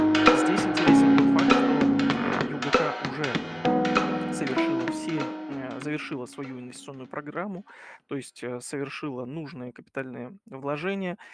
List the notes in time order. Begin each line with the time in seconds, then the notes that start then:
Already playing: G#1 D#4
0.15 ride
0.26 cross-stick, hi-hat pedal, ride
0.58 A#1, cross-stick
0.77 ride
0.87 B1 D#3 A3 C#4, kick, ride
1.18 kick
1.39 ride
1.48 B3, cross-stick, hi-hat pedal, ride
1.81 G#1 D#3 A3 C#4, kick
1.99 ride
2.10 F#1, kick, ride
2.32 cross-stick
2.41 kick
2.62 ride
2.73 cross-stick, hi-hat pedal, ride
3.05 kick, cross-stick
3.24 ride
3.35 E2, kick, ride
3.65 F#3 G#3 B3 D#4, kick
3.85 ride
3.95 cross-stick, hi-hat pedal, ride
4.47 ride
4.57 E4, ride
4.79 cross-stick
4.87 D#2 D#4, kick, cross-stick
5.09 ride
5.18 D#4, cross-stick, hi-hat pedal, ride
5.49 E2 C#4, cross-stick
5.71 ride
5.81 A1, kick, ride
6.12 kick
6.32 ride
6.43 cross-stick, hi-hat pedal, ride
6.74 G3 B3 C#4, kick
6.93 G1, ride
7.05 F#1, kick, ride
7.35 kick
7.57 ride
7.68 cross-stick, hi-hat pedal, ride
8.00 kick
8.19 ride